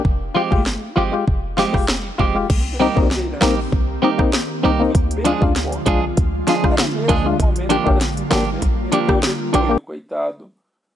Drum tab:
CC |----------------|x---------------|----------------|----------------|
HH |----------------|----------------|xxx-xxx-x-x-x-x-|xxx-xxx-x-x-x-x-|
SD |----o-----oro---|----o-o----ro---|----o-----oro---|----o-o----ro---|
BD |o--o----o--o--o-|o--o----o--o----|o--o--o-o--o--o-|o--o----o--o----|